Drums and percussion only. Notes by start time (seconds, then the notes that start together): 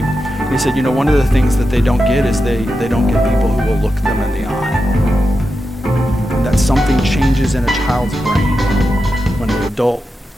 0.38 high conga
0.74 high conga
0.85 low conga
1.42 high conga
1.76 low conga
2.21 high conga
2.57 high conga
2.68 low conga
3.25 high conga
3.58 low conga
4.03 high conga
4.39 high conga
4.49 low conga
4.94 low conga
5.06 high conga
5.40 low conga
5.86 high conga
6.08 high conga
6.19 high conga
6.31 low conga
6.53 kick, closed hi-hat
6.76 cross-stick, closed hi-hat
6.87 closed hi-hat, high conga
6.99 kick, closed hi-hat
7.22 closed hi-hat, low conga
7.33 closed hi-hat
7.44 kick, closed hi-hat
7.67 cross-stick, closed hi-hat, high conga
7.79 closed hi-hat
7.90 kick, closed hi-hat
8.02 high conga
8.12 closed hi-hat, low conga
8.25 closed hi-hat
8.35 kick, closed hi-hat
8.58 cross-stick, closed hi-hat
8.69 closed hi-hat, high conga
8.81 kick, closed hi-hat
9.03 closed hi-hat
9.16 closed hi-hat
9.26 kick, closed hi-hat
9.48 cross-stick, closed hi-hat, high conga
9.61 closed hi-hat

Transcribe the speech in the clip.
And he said, you know, one of the things that they don't get is they, they don't get people who will look them in the eye. And that something changes in a child's brain when an adult